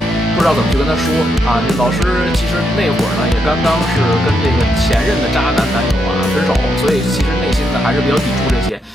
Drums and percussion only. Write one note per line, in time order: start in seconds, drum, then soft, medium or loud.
0.40 snare loud
0.40 open hi-hat medium
0.72 kick loud
0.72 snare soft
1.05 open hi-hat soft
1.37 kick loud
1.69 snare loud
1.69 open hi-hat medium
2.02 kick loud
2.34 kick medium
2.34 open hi-hat soft
2.99 snare loud
2.99 open hi-hat medium
3.32 kick loud
3.64 snare medium
3.81 snare medium
3.96 high tom medium
4.13 high tom medium
4.29 mid tom medium
4.45 mid tom medium
4.61 floor tom medium
4.77 floor tom medium
4.93 kick loud
4.93 open hi-hat soft
4.93 crash medium
5.58 snare loud
5.58 open hi-hat medium
5.90 kick loud
6.23 open hi-hat medium
6.55 kick medium
6.88 snare loud
6.88 open hi-hat soft
7.20 kick loud
7.53 kick loud
7.53 open hi-hat medium
8.17 snare loud
8.17 open hi-hat medium
8.50 kick loud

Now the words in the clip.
不知道怎么去跟他说啊？这老师其实那会儿呢，也刚刚是跟这个前任的渣男男友啊分手，所以其实内心呢还是比较抵触这些。